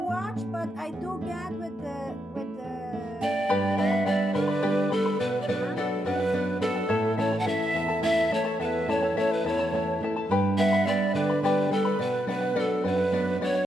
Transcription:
0.08 A2
0.36 A3 C#4 E4
0.63 A3 C#4 E4
0.93 E2
1.21 A3 C#4 E4
1.50 A3 C#4 E4
1.79 E2
2.07 A3 C#4 E4
2.35 A3 C#4 E4
2.64 E2
2.92 A3 C#4 E4
3.21 A3 C#4 E4 D5 G5
3.49 G2 G4 B4 D5 G5 B5
3.77 G3 B3 D4 B4 D5 E5 F#5 G5 B5
3.92 B4 D5 B5
4.06 G3 B3 D4 B4 D5 F#5 G5 B5
4.12 E5
4.33 D3 B4 D5 G5 B5
4.48 B4 D5 B5
4.62 G3 B3 D4 G4 B4 D5 G5 B5
4.90 G3 B3 D4 A4 B4 D5 G5 B5
5.06 B4 D5 B5
5.19 B2 B4 D5 F#5
5.41 D5
5.48 F#3 B3 D4 B4 D5 F#5
5.63 D5 F#5
5.76 F#3 B3 D4 A4 B4 D5 F#5
6.05 F#2 B4 D5 F#5
6.20 D5 F#5
6.33 F#3 B3 D4 B4 D5 F#5
6.60 F#3 B3 D4 A4 B4 D5 F#5
6.76 D5 F#5
6.89 A2 E4 A4 C#5 E5 A5
7.17 E3 A3 C#4 E4 A4 C#5 E5 A5
7.32 E4 A4 A5
7.39 F#5 A5
7.46 E3 A3 C#4 E4 A4 E5 A5
7.74 E2 E4 A4 E5 A5
7.89 E4 A4 A5
8.02 E3 A3 C#4 E4 A4 C#5 E5 A5
8.31 E3 A3 C#4 E4 A4 C#5 E5 A5
8.45 E4 A4 A5
8.60 E2 E4 A4 B4 E5 F#5 A5
8.65 E5
8.88 E3 A3 C#4 E4 A4 C#5 D5 E5 A5
8.94 C#5
9.03 E4 A4 A5
9.15 E3 A3 C#4 E4 A4 C#5 E5 A5
9.32 B4
9.45 E2 E4 A4 C#5 E5 A5
9.59 E4 A4 A5
9.72 E3 A3 C#4 E4 A4 E5 A5
10.01 E3 A3 C#4 E4 A4 E5 A5
10.16 E4 A4 A5
10.29 G2 G4 B4 D5 G5 B5
10.57 G3 B3 D4 B4 D5 E5 F#5 G5 B5
10.73 B4 D5 B5
10.86 G3 B3 D4 B4 D5 E5 G5 B5
11.14 D3 B4 D5 G5 B5
11.30 B4 D5 B5
11.42 G3 B3 D4 G4 B4 D5 G5 B5
11.70 G3 B3 D4 A4 B4 D5 G5 B5
11.85 B4 D5 B5
11.98 B2 B4 D5 F#5
12.27 F#3 B3 D4 B4 D5 F#5
12.41 D5 F#5
12.55 F#3 B3 D4 A4 A#4 B4 D5 F#5
12.61 A4
12.84 F#2 B4 C#5 D5 F#5
12.90 B4
12.98 D5 F#5
13.12 F#3 B3 D4 B4 D5 F#5
13.40 F#3 B3 D4 B4 C#5 D5 F#5
13.55 D5 F#5

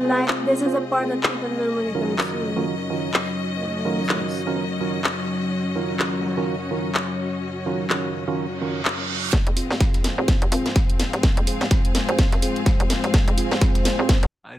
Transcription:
Already playing: C4 G#4 D#5 F5
0.04 C4 F4 G#4 C5
0.28 C4 F4 G#4 C5, clap
0.66 C4 F4 G#4 C5
1.00 C4 F4 G#4 C5
1.23 clap
1.71 F#3 C#4 D#5
1.95 D#3 C#4 F4 F#4 A#4
2.03 F#4
2.19 D#3 C#4 F4 F#4 A#4, clap
2.56 D#3 C#4 F4 F#4 A#4
2.90 D#3 C#4 F4 F#4 A#4
3.14 clap
3.85 D#3 C#4 F4 F#4 A#4
4.09 D#3 C#4 F4 F#4 A#4, clap
4.47 D#3 C#4 F4 F#4 A#4
4.80 D#3 C#4 F4 F#4 A#4
5.04 clap
5.52 C#5
5.76 D#3 C#4 F4 F#4 A#4
5.99 D#3 C#4 F4 F#4 A#4, clap
6.37 D#3 C#4 F4 F#4 A#4
6.71 D#3 C#4 F4 F#4 A#4
6.95 clap
7.66 D#3 C#4 F4 F#4 A#4
7.90 D#3 C#4 F4 F#4 A#4, clap
8.28 D#3 C#4 F4 F#4 A#4
8.38 reverse cymbal
8.61 D#3 C#4 F4 F#4 A#4
8.85 clap
9.33 F1 G#3 C4 F4 C5, kick, snare, closed hi-hat
9.47 F#1, closed hi-hat
9.55 C4 F4 G#4 C5 F5, closed hi-hat, open hi-hat
9.70 F1, snare
9.78 C4 F4 G#4, kick, snare, closed hi-hat
9.94 snare, closed hi-hat
10.04 snare, closed hi-hat, open hi-hat
10.18 F1 C4 F4 G#4 C5
10.28 kick, snare, closed hi-hat
10.42 F1, closed hi-hat
10.52 G#1 C4 F4 G#4 C5, closed hi-hat, open hi-hat
10.66 snare, closed hi-hat
10.76 kick, snare, closed hi-hat
10.90 closed hi-hat
11.00 snare, closed hi-hat, open hi-hat
11.13 F1, snare, closed hi-hat
11.23 kick, snare, closed hi-hat
11.37 F#1, closed hi-hat
11.47 C4 F4 G#4 C5, closed hi-hat, open hi-hat
11.61 F1, snare, closed hi-hat
11.71 C4 F4 G#4 C5, kick, snare, closed hi-hat
11.85 closed hi-hat
11.95 snare, closed hi-hat, open hi-hat
12.09 F1 C4 F4 G#4 C5, closed hi-hat
12.19 kick, snare, closed hi-hat, open hi-hat
12.32 G#1, snare, closed hi-hat
12.42 C4 F4 G#4 C5, closed hi-hat, open hi-hat
12.56 closed hi-hat
12.66 kick, snare, closed hi-hat
12.80 F1, closed hi-hat
12.90 snare, closed hi-hat, open hi-hat
13.04 F1, closed hi-hat
13.14 F1, kick, snare, closed hi-hat
13.28 F#1, closed hi-hat
13.38 C4 F4 G#4 C5, closed hi-hat, open hi-hat
13.51 F1, snare
13.61 C4 F4 G#4 C5, kick, snare, closed hi-hat
13.75 snare, closed hi-hat
13.85 snare, closed hi-hat, open hi-hat
13.99 F1 C4 F4 G#4 C5
14.09 kick, snare, closed hi-hat
14.23 F1, closed hi-hat

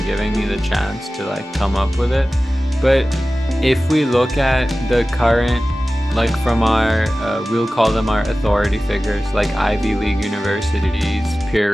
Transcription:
Already playing: F1 F3 C4 G4 A4 A5
0.16 ride, tabla na
0.33 A3 F4 G4, ride
0.56 A1, snare, tabla na
0.74 G5, kick, ride, tabla na
0.96 tabla na
1.14 ride
1.36 ride, tabla na
1.53 C2, snare, ride, tabla na
1.75 C2, ride, tabla na
1.93 C2, ride
2.14 kick, tabla na
2.32 C2 C3 D4 E4, kick, ride, tabla na
2.55 tabla na
2.72 E5, ride
2.93 tabla na
3.11 snare, ride, tabla na
3.33 tabla na
3.49 C4 D4 E4, ride
3.72 E2, tabla na
3.90 A5, ride, tabla na
4.12 ride, tabla na, tabla ge
4.30 G1, ride
4.52 kick, tabla na
4.69 G5, snare, ride, tabla na
4.92 snare, tabla na
5.09 C2, ride
5.31 kick, tabla na
5.47 C2 C6, kick, ride, tabla na
5.70 kick, tabla na
5.88 A5, ride
6.10 snare, tabla na
6.27 G5, snare, ride, tabla na
6.49 ride, tabla na
6.65 C4 D4 E4, ride
6.89 E2, snare, tabla na
7.06 D6, kick, ride, tabla na
7.28 tabla na
7.46 ride
7.67 ride, tabla na
7.85 G1, snare, ride, tabla na
8.07 G1, ride, tabla na
8.25 G1, ride
8.46 kick, tabla na
8.64 G1 B3 G4, kick, ride, tabla na
8.86 tabla na
9.04 G5, ride
9.26 tabla na
9.43 snare, ride, tabla na
9.64 tabla na
9.81 B3 D4 G4, ride
10.04 B1, tabla na
10.22 A5, ride, tabla na
10.43 ride, tabla na, tabla ge
10.62 D2, ride
10.83 kick, tabla na
11.01 G5, snare, ride, tabla na
11.22 snare, tabla na
11.41 G1, ride

